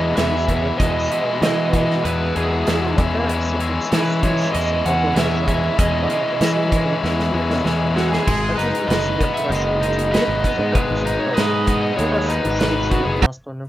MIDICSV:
0, 0, Header, 1, 6, 480
1, 0, Start_track
1, 0, Tempo, 621762
1, 615, Time_signature, 4, 2, 24, 8
1, 10237, End_track
2, 0, Start_track
2, 0, Title_t, "Lead electric guitar"
2, 0, Program_c, 0, 29
2, 0, Note_on_c, 0, 75, 82
2, 123, Note_off_c, 0, 75, 0
2, 126, Note_on_c, 0, 76, 86
2, 603, Note_off_c, 0, 76, 0
2, 606, Note_on_c, 0, 75, 94
2, 1061, Note_off_c, 0, 75, 0
2, 1099, Note_on_c, 0, 75, 82
2, 1575, Note_on_c, 0, 71, 82
2, 1594, Note_off_c, 0, 75, 0
2, 1800, Note_off_c, 0, 71, 0
2, 1828, Note_on_c, 0, 68, 73
2, 2275, Note_off_c, 0, 68, 0
2, 3049, Note_on_c, 0, 71, 80
2, 3270, Note_on_c, 0, 73, 83
2, 3284, Note_off_c, 0, 71, 0
2, 3490, Note_off_c, 0, 73, 0
2, 3493, Note_on_c, 0, 75, 90
2, 3746, Note_off_c, 0, 75, 0
2, 3747, Note_on_c, 0, 78, 96
2, 3974, Note_on_c, 0, 76, 84
2, 3993, Note_off_c, 0, 78, 0
2, 4468, Note_off_c, 0, 76, 0
2, 4471, Note_on_c, 0, 75, 84
2, 6117, Note_off_c, 0, 75, 0
2, 6147, Note_on_c, 0, 66, 77
2, 6266, Note_off_c, 0, 66, 0
2, 6266, Note_on_c, 0, 68, 81
2, 6604, Note_off_c, 0, 68, 0
2, 6607, Note_on_c, 0, 71, 82
2, 6848, Note_on_c, 0, 75, 89
2, 6863, Note_off_c, 0, 71, 0
2, 7189, Note_off_c, 0, 75, 0
2, 7211, Note_on_c, 0, 76, 86
2, 7338, Note_off_c, 0, 76, 0
2, 7338, Note_on_c, 0, 75, 94
2, 7803, Note_off_c, 0, 75, 0
2, 7812, Note_on_c, 0, 75, 92
2, 8264, Note_off_c, 0, 75, 0
2, 8282, Note_on_c, 0, 71, 92
2, 8645, Note_on_c, 0, 73, 87
2, 8661, Note_off_c, 0, 71, 0
2, 8749, Note_off_c, 0, 73, 0
2, 8749, Note_on_c, 0, 75, 90
2, 9111, Note_off_c, 0, 75, 0
2, 9120, Note_on_c, 0, 75, 87
2, 9234, Note_off_c, 0, 75, 0
2, 9237, Note_on_c, 0, 73, 88
2, 9468, Note_on_c, 0, 71, 99
2, 9493, Note_off_c, 0, 73, 0
2, 9962, Note_on_c, 0, 66, 80
2, 9975, Note_off_c, 0, 71, 0
2, 10076, Note_on_c, 0, 68, 82
2, 10079, Note_off_c, 0, 66, 0
2, 10237, Note_off_c, 0, 68, 0
2, 10237, End_track
3, 0, Start_track
3, 0, Title_t, "Overdriven electric guitar"
3, 0, Program_c, 1, 29
3, 0, Note_on_c, 1, 40, 67
3, 0, Note_on_c, 1, 47, 76
3, 0, Note_on_c, 1, 52, 74
3, 0, Note_on_c, 1, 56, 80
3, 0, Note_on_c, 1, 59, 77
3, 0, Note_on_c, 1, 64, 83
3, 121, Note_off_c, 1, 47, 0
3, 126, Note_off_c, 1, 40, 0
3, 129, Note_on_c, 1, 40, 70
3, 130, Note_on_c, 1, 47, 82
3, 133, Note_off_c, 1, 56, 0
3, 133, Note_off_c, 1, 59, 0
3, 136, Note_off_c, 1, 52, 0
3, 136, Note_on_c, 1, 56, 82
3, 139, Note_on_c, 1, 52, 76
3, 140, Note_off_c, 1, 64, 0
3, 142, Note_on_c, 1, 59, 80
3, 143, Note_on_c, 1, 64, 82
3, 366, Note_off_c, 1, 40, 0
3, 368, Note_off_c, 1, 47, 0
3, 369, Note_on_c, 1, 40, 76
3, 374, Note_off_c, 1, 59, 0
3, 376, Note_off_c, 1, 52, 0
3, 377, Note_on_c, 1, 47, 72
3, 379, Note_on_c, 1, 52, 85
3, 380, Note_off_c, 1, 56, 0
3, 383, Note_on_c, 1, 56, 76
3, 383, Note_on_c, 1, 59, 84
3, 384, Note_off_c, 1, 64, 0
3, 387, Note_on_c, 1, 64, 79
3, 603, Note_off_c, 1, 47, 0
3, 605, Note_off_c, 1, 40, 0
3, 609, Note_on_c, 1, 40, 85
3, 610, Note_off_c, 1, 52, 0
3, 612, Note_off_c, 1, 59, 0
3, 612, Note_on_c, 1, 47, 84
3, 613, Note_on_c, 1, 52, 85
3, 616, Note_off_c, 1, 56, 0
3, 618, Note_off_c, 1, 64, 0
3, 619, Note_on_c, 1, 56, 83
3, 621, Note_on_c, 1, 59, 89
3, 621, Note_on_c, 1, 64, 93
3, 846, Note_off_c, 1, 47, 0
3, 847, Note_off_c, 1, 40, 0
3, 850, Note_on_c, 1, 40, 82
3, 855, Note_off_c, 1, 52, 0
3, 855, Note_on_c, 1, 47, 77
3, 857, Note_off_c, 1, 59, 0
3, 858, Note_off_c, 1, 56, 0
3, 859, Note_on_c, 1, 52, 83
3, 861, Note_on_c, 1, 56, 82
3, 865, Note_off_c, 1, 64, 0
3, 867, Note_on_c, 1, 59, 81
3, 868, Note_on_c, 1, 64, 84
3, 1088, Note_off_c, 1, 47, 0
3, 1093, Note_off_c, 1, 40, 0
3, 1096, Note_on_c, 1, 40, 84
3, 1097, Note_on_c, 1, 47, 85
3, 1100, Note_off_c, 1, 59, 0
3, 1102, Note_off_c, 1, 52, 0
3, 1103, Note_off_c, 1, 56, 0
3, 1105, Note_on_c, 1, 52, 87
3, 1106, Note_on_c, 1, 56, 83
3, 1109, Note_off_c, 1, 64, 0
3, 1110, Note_on_c, 1, 59, 81
3, 1112, Note_on_c, 1, 64, 88
3, 1322, Note_off_c, 1, 47, 0
3, 1323, Note_off_c, 1, 40, 0
3, 1326, Note_on_c, 1, 40, 71
3, 1330, Note_off_c, 1, 59, 0
3, 1331, Note_on_c, 1, 47, 77
3, 1332, Note_off_c, 1, 52, 0
3, 1335, Note_on_c, 1, 52, 68
3, 1339, Note_on_c, 1, 59, 81
3, 1341, Note_off_c, 1, 56, 0
3, 1344, Note_on_c, 1, 56, 75
3, 1346, Note_off_c, 1, 64, 0
3, 1349, Note_on_c, 1, 64, 80
3, 1573, Note_off_c, 1, 40, 0
3, 1574, Note_off_c, 1, 47, 0
3, 1577, Note_on_c, 1, 40, 92
3, 1579, Note_off_c, 1, 59, 0
3, 1580, Note_off_c, 1, 56, 0
3, 1583, Note_off_c, 1, 52, 0
3, 1583, Note_on_c, 1, 47, 82
3, 1583, Note_on_c, 1, 56, 90
3, 1586, Note_on_c, 1, 52, 91
3, 1588, Note_on_c, 1, 59, 99
3, 1591, Note_off_c, 1, 64, 0
3, 1594, Note_on_c, 1, 64, 98
3, 1816, Note_off_c, 1, 47, 0
3, 1817, Note_off_c, 1, 40, 0
3, 1820, Note_on_c, 1, 40, 73
3, 1825, Note_on_c, 1, 47, 77
3, 1827, Note_off_c, 1, 56, 0
3, 1828, Note_off_c, 1, 59, 0
3, 1829, Note_off_c, 1, 52, 0
3, 1830, Note_on_c, 1, 56, 78
3, 1832, Note_on_c, 1, 52, 73
3, 1833, Note_off_c, 1, 64, 0
3, 1837, Note_on_c, 1, 64, 84
3, 1838, Note_on_c, 1, 59, 77
3, 2054, Note_off_c, 1, 47, 0
3, 2056, Note_off_c, 1, 40, 0
3, 2059, Note_on_c, 1, 40, 71
3, 2062, Note_off_c, 1, 52, 0
3, 2063, Note_off_c, 1, 59, 0
3, 2063, Note_on_c, 1, 47, 75
3, 2065, Note_on_c, 1, 52, 78
3, 2067, Note_off_c, 1, 56, 0
3, 2070, Note_on_c, 1, 56, 79
3, 2072, Note_off_c, 1, 64, 0
3, 2072, Note_on_c, 1, 59, 86
3, 2075, Note_on_c, 1, 64, 80
3, 2288, Note_off_c, 1, 47, 0
3, 2293, Note_off_c, 1, 59, 0
3, 2294, Note_off_c, 1, 52, 0
3, 2294, Note_off_c, 1, 56, 0
3, 2297, Note_on_c, 1, 52, 79
3, 2297, Note_on_c, 1, 56, 83
3, 2302, Note_off_c, 1, 64, 0
3, 2303, Note_on_c, 1, 61, 90
3, 2305, Note_on_c, 1, 64, 88
3, 2534, Note_off_c, 1, 52, 0
3, 2536, Note_off_c, 1, 56, 0
3, 2537, Note_off_c, 1, 61, 0
3, 2537, Note_on_c, 1, 52, 86
3, 2539, Note_on_c, 1, 56, 95
3, 2540, Note_on_c, 1, 61, 95
3, 2544, Note_off_c, 1, 64, 0
3, 2547, Note_on_c, 1, 64, 96
3, 2777, Note_off_c, 1, 52, 0
3, 2780, Note_off_c, 1, 56, 0
3, 2780, Note_on_c, 1, 52, 77
3, 2783, Note_on_c, 1, 56, 80
3, 2786, Note_off_c, 1, 61, 0
3, 2789, Note_on_c, 1, 61, 86
3, 2790, Note_off_c, 1, 64, 0
3, 2793, Note_on_c, 1, 64, 88
3, 3021, Note_off_c, 1, 52, 0
3, 3023, Note_off_c, 1, 56, 0
3, 3024, Note_on_c, 1, 52, 80
3, 3026, Note_on_c, 1, 56, 89
3, 3029, Note_off_c, 1, 64, 0
3, 3031, Note_off_c, 1, 61, 0
3, 3032, Note_on_c, 1, 64, 97
3, 3034, Note_on_c, 1, 61, 91
3, 3256, Note_off_c, 1, 52, 0
3, 3259, Note_on_c, 1, 52, 77
3, 3263, Note_off_c, 1, 56, 0
3, 3265, Note_off_c, 1, 61, 0
3, 3266, Note_on_c, 1, 56, 81
3, 3268, Note_on_c, 1, 61, 86
3, 3271, Note_off_c, 1, 64, 0
3, 3275, Note_on_c, 1, 64, 78
3, 3494, Note_off_c, 1, 52, 0
3, 3503, Note_on_c, 1, 52, 82
3, 3504, Note_off_c, 1, 61, 0
3, 3509, Note_off_c, 1, 56, 0
3, 3509, Note_off_c, 1, 64, 0
3, 3512, Note_on_c, 1, 56, 80
3, 3513, Note_on_c, 1, 61, 89
3, 3518, Note_on_c, 1, 64, 99
3, 3740, Note_off_c, 1, 52, 0
3, 3745, Note_off_c, 1, 61, 0
3, 3748, Note_off_c, 1, 56, 0
3, 3748, Note_off_c, 1, 64, 0
3, 3749, Note_on_c, 1, 52, 73
3, 3751, Note_on_c, 1, 56, 82
3, 3755, Note_on_c, 1, 61, 78
3, 3758, Note_on_c, 1, 64, 86
3, 3973, Note_off_c, 1, 52, 0
3, 3982, Note_off_c, 1, 61, 0
3, 3982, Note_on_c, 1, 52, 79
3, 3985, Note_off_c, 1, 56, 0
3, 3986, Note_off_c, 1, 64, 0
3, 3988, Note_on_c, 1, 56, 84
3, 3991, Note_on_c, 1, 61, 87
3, 3996, Note_on_c, 1, 64, 79
3, 4211, Note_off_c, 1, 52, 0
3, 4220, Note_off_c, 1, 61, 0
3, 4220, Note_on_c, 1, 52, 75
3, 4223, Note_off_c, 1, 56, 0
3, 4224, Note_off_c, 1, 64, 0
3, 4226, Note_on_c, 1, 56, 73
3, 4229, Note_on_c, 1, 61, 82
3, 4234, Note_on_c, 1, 64, 87
3, 4455, Note_off_c, 1, 52, 0
3, 4461, Note_off_c, 1, 61, 0
3, 4462, Note_off_c, 1, 56, 0
3, 4465, Note_on_c, 1, 52, 86
3, 4468, Note_off_c, 1, 64, 0
3, 4470, Note_on_c, 1, 61, 89
3, 4471, Note_on_c, 1, 56, 84
3, 4477, Note_on_c, 1, 64, 93
3, 4695, Note_off_c, 1, 52, 0
3, 4698, Note_off_c, 1, 56, 0
3, 4701, Note_off_c, 1, 61, 0
3, 4704, Note_on_c, 1, 52, 85
3, 4706, Note_off_c, 1, 64, 0
3, 4707, Note_on_c, 1, 56, 80
3, 4710, Note_on_c, 1, 61, 79
3, 4716, Note_on_c, 1, 64, 83
3, 4761, Note_off_c, 1, 40, 0
3, 4932, Note_off_c, 1, 52, 0
3, 4939, Note_off_c, 1, 56, 0
3, 4942, Note_on_c, 1, 52, 80
3, 4945, Note_off_c, 1, 61, 0
3, 4945, Note_off_c, 1, 64, 0
3, 4949, Note_on_c, 1, 56, 78
3, 4954, Note_on_c, 1, 64, 86
3, 4955, Note_on_c, 1, 61, 84
3, 5173, Note_off_c, 1, 52, 0
3, 5176, Note_off_c, 1, 56, 0
3, 5179, Note_off_c, 1, 61, 0
3, 5180, Note_off_c, 1, 64, 0
3, 5182, Note_on_c, 1, 52, 70
3, 5185, Note_on_c, 1, 56, 70
3, 5188, Note_on_c, 1, 61, 78
3, 5190, Note_on_c, 1, 64, 76
3, 5417, Note_off_c, 1, 52, 0
3, 5421, Note_off_c, 1, 56, 0
3, 5427, Note_off_c, 1, 61, 0
3, 5427, Note_on_c, 1, 52, 92
3, 5430, Note_off_c, 1, 64, 0
3, 5430, Note_on_c, 1, 56, 91
3, 5437, Note_on_c, 1, 61, 93
3, 5439, Note_on_c, 1, 64, 94
3, 5654, Note_off_c, 1, 52, 0
3, 5654, Note_off_c, 1, 56, 0
3, 5656, Note_off_c, 1, 61, 0
3, 5663, Note_on_c, 1, 56, 73
3, 5664, Note_on_c, 1, 52, 79
3, 5665, Note_off_c, 1, 64, 0
3, 5665, Note_on_c, 1, 61, 80
3, 5674, Note_on_c, 1, 64, 80
3, 5890, Note_off_c, 1, 56, 0
3, 5891, Note_off_c, 1, 52, 0
3, 5893, Note_off_c, 1, 61, 0
3, 5899, Note_off_c, 1, 64, 0
3, 5899, Note_on_c, 1, 56, 77
3, 5900, Note_on_c, 1, 52, 72
3, 5902, Note_on_c, 1, 61, 77
3, 5908, Note_on_c, 1, 64, 82
3, 6129, Note_off_c, 1, 52, 0
3, 6132, Note_off_c, 1, 56, 0
3, 6138, Note_on_c, 1, 52, 79
3, 6141, Note_on_c, 1, 56, 78
3, 6143, Note_off_c, 1, 61, 0
3, 6145, Note_off_c, 1, 64, 0
3, 6152, Note_on_c, 1, 61, 78
3, 6155, Note_on_c, 1, 64, 81
3, 6366, Note_off_c, 1, 52, 0
3, 6368, Note_off_c, 1, 56, 0
3, 6373, Note_off_c, 1, 61, 0
3, 6375, Note_off_c, 1, 64, 0
3, 6379, Note_on_c, 1, 56, 64
3, 6622, Note_on_c, 1, 63, 60
3, 6857, Note_on_c, 1, 71, 71
3, 7095, Note_on_c, 1, 59, 61
3, 7329, Note_off_c, 1, 56, 0
3, 7339, Note_on_c, 1, 56, 69
3, 7570, Note_off_c, 1, 63, 0
3, 7573, Note_on_c, 1, 63, 61
3, 7810, Note_off_c, 1, 71, 0
3, 7813, Note_on_c, 1, 71, 70
3, 8049, Note_off_c, 1, 59, 0
3, 8053, Note_on_c, 1, 59, 67
3, 8274, Note_off_c, 1, 56, 0
3, 8283, Note_on_c, 1, 56, 64
3, 8526, Note_off_c, 1, 63, 0
3, 8529, Note_on_c, 1, 63, 70
3, 8759, Note_off_c, 1, 71, 0
3, 8762, Note_on_c, 1, 71, 74
3, 9003, Note_off_c, 1, 59, 0
3, 9006, Note_on_c, 1, 59, 61
3, 9235, Note_off_c, 1, 56, 0
3, 9244, Note_on_c, 1, 56, 69
3, 9480, Note_off_c, 1, 63, 0
3, 9483, Note_on_c, 1, 63, 64
3, 9716, Note_off_c, 1, 71, 0
3, 9719, Note_on_c, 1, 71, 75
3, 9964, Note_off_c, 1, 59, 0
3, 9967, Note_on_c, 1, 59, 65
3, 10198, Note_off_c, 1, 56, 0
3, 10201, Note_off_c, 1, 59, 0
3, 10201, Note_on_c, 1, 59, 74
3, 10237, Note_off_c, 1, 59, 0
3, 10237, Note_off_c, 1, 63, 0
3, 10237, Note_off_c, 1, 71, 0
3, 10237, End_track
4, 0, Start_track
4, 0, Title_t, "Overdriven electric guitar"
4, 0, Program_c, 2, 29
4, 10209, Note_on_c, 2, 54, 91
4, 10237, Note_off_c, 2, 54, 0
4, 10237, End_track
5, 0, Start_track
5, 0, Title_t, "Picked electric bass"
5, 0, Program_c, 3, 34
5, 0, Note_on_c, 3, 40, 87
5, 91, Note_off_c, 3, 40, 0
5, 137, Note_on_c, 3, 40, 77
5, 546, Note_off_c, 3, 40, 0
5, 621, Note_on_c, 3, 40, 86
5, 824, Note_off_c, 3, 40, 0
5, 1094, Note_on_c, 3, 52, 81
5, 1506, Note_off_c, 3, 52, 0
5, 1582, Note_on_c, 3, 40, 84
5, 1786, Note_off_c, 3, 40, 0
5, 1825, Note_on_c, 3, 40, 91
5, 2028, Note_off_c, 3, 40, 0
5, 2066, Note_on_c, 3, 40, 78
5, 2269, Note_off_c, 3, 40, 0
5, 2301, Note_on_c, 3, 40, 86
5, 2916, Note_off_c, 3, 40, 0
5, 3029, Note_on_c, 3, 52, 88
5, 3436, Note_off_c, 3, 52, 0
5, 3511, Note_on_c, 3, 40, 87
5, 3713, Note_off_c, 3, 40, 0
5, 3748, Note_on_c, 3, 40, 91
5, 3951, Note_off_c, 3, 40, 0
5, 3977, Note_on_c, 3, 40, 83
5, 4390, Note_off_c, 3, 40, 0
5, 4468, Note_on_c, 3, 40, 81
5, 4671, Note_off_c, 3, 40, 0
5, 4947, Note_on_c, 3, 52, 89
5, 5355, Note_off_c, 3, 52, 0
5, 5432, Note_on_c, 3, 40, 89
5, 5634, Note_off_c, 3, 40, 0
5, 5666, Note_on_c, 3, 40, 84
5, 5870, Note_off_c, 3, 40, 0
5, 5906, Note_on_c, 3, 40, 76
5, 6314, Note_off_c, 3, 40, 0
5, 6391, Note_on_c, 3, 32, 85
5, 6592, Note_off_c, 3, 32, 0
5, 6622, Note_on_c, 3, 30, 74
5, 6725, Note_off_c, 3, 30, 0
5, 6861, Note_on_c, 3, 30, 86
5, 7066, Note_off_c, 3, 30, 0
5, 7334, Note_on_c, 3, 30, 98
5, 7847, Note_off_c, 3, 30, 0
5, 7935, Note_on_c, 3, 32, 70
5, 8039, Note_off_c, 3, 32, 0
5, 8174, Note_on_c, 3, 44, 82
5, 8278, Note_off_c, 3, 44, 0
5, 8422, Note_on_c, 3, 32, 77
5, 8624, Note_off_c, 3, 32, 0
5, 8783, Note_on_c, 3, 44, 83
5, 9188, Note_off_c, 3, 44, 0
5, 9256, Note_on_c, 3, 39, 88
5, 9561, Note_off_c, 3, 39, 0
5, 9615, Note_on_c, 3, 32, 80
5, 10022, Note_off_c, 3, 32, 0
5, 10079, Note_on_c, 3, 30, 75
5, 10187, Note_off_c, 3, 30, 0
5, 10206, Note_on_c, 3, 35, 94
5, 10237, Note_off_c, 3, 35, 0
5, 10237, End_track
6, 0, Start_track
6, 0, Title_t, "Drums"
6, 130, Note_on_c, 9, 42, 74
6, 137, Note_on_c, 9, 38, 100
6, 207, Note_off_c, 9, 42, 0
6, 214, Note_off_c, 9, 38, 0
6, 374, Note_on_c, 9, 36, 70
6, 376, Note_on_c, 9, 42, 54
6, 451, Note_off_c, 9, 36, 0
6, 453, Note_off_c, 9, 42, 0
6, 617, Note_on_c, 9, 36, 102
6, 619, Note_on_c, 9, 42, 78
6, 694, Note_off_c, 9, 36, 0
6, 696, Note_off_c, 9, 42, 0
6, 861, Note_on_c, 9, 42, 55
6, 938, Note_off_c, 9, 42, 0
6, 1099, Note_on_c, 9, 42, 76
6, 1106, Note_on_c, 9, 38, 103
6, 1177, Note_off_c, 9, 42, 0
6, 1183, Note_off_c, 9, 38, 0
6, 1338, Note_on_c, 9, 36, 78
6, 1339, Note_on_c, 9, 42, 56
6, 1416, Note_off_c, 9, 36, 0
6, 1416, Note_off_c, 9, 42, 0
6, 1470, Note_on_c, 9, 38, 29
6, 1547, Note_off_c, 9, 38, 0
6, 1584, Note_on_c, 9, 42, 70
6, 1661, Note_off_c, 9, 42, 0
6, 1821, Note_on_c, 9, 42, 55
6, 1898, Note_off_c, 9, 42, 0
6, 2059, Note_on_c, 9, 42, 73
6, 2066, Note_on_c, 9, 38, 99
6, 2136, Note_off_c, 9, 42, 0
6, 2143, Note_off_c, 9, 38, 0
6, 2301, Note_on_c, 9, 42, 52
6, 2302, Note_on_c, 9, 36, 93
6, 2378, Note_off_c, 9, 42, 0
6, 2379, Note_off_c, 9, 36, 0
6, 2543, Note_on_c, 9, 42, 76
6, 2620, Note_off_c, 9, 42, 0
6, 2781, Note_on_c, 9, 42, 51
6, 2858, Note_off_c, 9, 42, 0
6, 3025, Note_on_c, 9, 42, 79
6, 3032, Note_on_c, 9, 38, 108
6, 3102, Note_off_c, 9, 42, 0
6, 3109, Note_off_c, 9, 38, 0
6, 3266, Note_on_c, 9, 36, 82
6, 3267, Note_on_c, 9, 42, 61
6, 3343, Note_off_c, 9, 36, 0
6, 3344, Note_off_c, 9, 42, 0
6, 3396, Note_on_c, 9, 38, 30
6, 3473, Note_off_c, 9, 38, 0
6, 3509, Note_on_c, 9, 42, 79
6, 3586, Note_off_c, 9, 42, 0
6, 3749, Note_on_c, 9, 42, 58
6, 3827, Note_off_c, 9, 42, 0
6, 3987, Note_on_c, 9, 42, 81
6, 3994, Note_on_c, 9, 38, 102
6, 4064, Note_off_c, 9, 42, 0
6, 4071, Note_off_c, 9, 38, 0
6, 4229, Note_on_c, 9, 36, 74
6, 4233, Note_on_c, 9, 42, 53
6, 4306, Note_off_c, 9, 36, 0
6, 4310, Note_off_c, 9, 42, 0
6, 4469, Note_on_c, 9, 36, 105
6, 4469, Note_on_c, 9, 42, 87
6, 4546, Note_off_c, 9, 36, 0
6, 4546, Note_off_c, 9, 42, 0
6, 4707, Note_on_c, 9, 42, 58
6, 4785, Note_off_c, 9, 42, 0
6, 4948, Note_on_c, 9, 42, 81
6, 4955, Note_on_c, 9, 38, 105
6, 5026, Note_off_c, 9, 42, 0
6, 5033, Note_off_c, 9, 38, 0
6, 5189, Note_on_c, 9, 36, 84
6, 5190, Note_on_c, 9, 42, 60
6, 5266, Note_off_c, 9, 36, 0
6, 5267, Note_off_c, 9, 42, 0
6, 5438, Note_on_c, 9, 38, 54
6, 5515, Note_off_c, 9, 38, 0
6, 5554, Note_on_c, 9, 38, 50
6, 5631, Note_off_c, 9, 38, 0
6, 5791, Note_on_c, 9, 38, 58
6, 5868, Note_off_c, 9, 38, 0
6, 5912, Note_on_c, 9, 38, 75
6, 5989, Note_off_c, 9, 38, 0
6, 6153, Note_on_c, 9, 38, 74
6, 6230, Note_off_c, 9, 38, 0
6, 6276, Note_on_c, 9, 38, 74
6, 6353, Note_off_c, 9, 38, 0
6, 6388, Note_on_c, 9, 36, 103
6, 6389, Note_on_c, 9, 49, 89
6, 6465, Note_off_c, 9, 36, 0
6, 6466, Note_off_c, 9, 49, 0
6, 6632, Note_on_c, 9, 42, 50
6, 6709, Note_off_c, 9, 42, 0
6, 6753, Note_on_c, 9, 42, 57
6, 6831, Note_off_c, 9, 42, 0
6, 6873, Note_on_c, 9, 42, 60
6, 6880, Note_on_c, 9, 38, 102
6, 6950, Note_off_c, 9, 42, 0
6, 6957, Note_off_c, 9, 38, 0
6, 7107, Note_on_c, 9, 36, 81
6, 7112, Note_on_c, 9, 42, 58
6, 7184, Note_off_c, 9, 36, 0
6, 7189, Note_off_c, 9, 42, 0
6, 7234, Note_on_c, 9, 42, 58
6, 7311, Note_off_c, 9, 42, 0
6, 7349, Note_on_c, 9, 42, 61
6, 7426, Note_off_c, 9, 42, 0
6, 7587, Note_on_c, 9, 42, 61
6, 7664, Note_off_c, 9, 42, 0
6, 7711, Note_on_c, 9, 42, 58
6, 7788, Note_off_c, 9, 42, 0
6, 7828, Note_on_c, 9, 42, 59
6, 7835, Note_on_c, 9, 38, 104
6, 7905, Note_off_c, 9, 42, 0
6, 7912, Note_off_c, 9, 38, 0
6, 8062, Note_on_c, 9, 36, 75
6, 8066, Note_on_c, 9, 42, 58
6, 8139, Note_off_c, 9, 36, 0
6, 8143, Note_off_c, 9, 42, 0
6, 8300, Note_on_c, 9, 36, 105
6, 8301, Note_on_c, 9, 42, 65
6, 8377, Note_off_c, 9, 36, 0
6, 8378, Note_off_c, 9, 42, 0
6, 8544, Note_on_c, 9, 42, 61
6, 8621, Note_off_c, 9, 42, 0
6, 8777, Note_on_c, 9, 42, 58
6, 8784, Note_on_c, 9, 38, 104
6, 8854, Note_off_c, 9, 42, 0
6, 8861, Note_off_c, 9, 38, 0
6, 9011, Note_on_c, 9, 42, 62
6, 9014, Note_on_c, 9, 36, 80
6, 9088, Note_off_c, 9, 42, 0
6, 9091, Note_off_c, 9, 36, 0
6, 9254, Note_on_c, 9, 42, 60
6, 9331, Note_off_c, 9, 42, 0
6, 9494, Note_on_c, 9, 42, 59
6, 9571, Note_off_c, 9, 42, 0
6, 9610, Note_on_c, 9, 42, 56
6, 9687, Note_off_c, 9, 42, 0
6, 9728, Note_on_c, 9, 42, 55
6, 9735, Note_on_c, 9, 38, 105
6, 9805, Note_off_c, 9, 42, 0
6, 9812, Note_off_c, 9, 38, 0
6, 9970, Note_on_c, 9, 36, 78
6, 9971, Note_on_c, 9, 42, 55
6, 10047, Note_off_c, 9, 36, 0
6, 10048, Note_off_c, 9, 42, 0
6, 10209, Note_on_c, 9, 36, 106
6, 10210, Note_on_c, 9, 42, 54
6, 10237, Note_off_c, 9, 36, 0
6, 10237, Note_off_c, 9, 42, 0
6, 10237, End_track
0, 0, End_of_file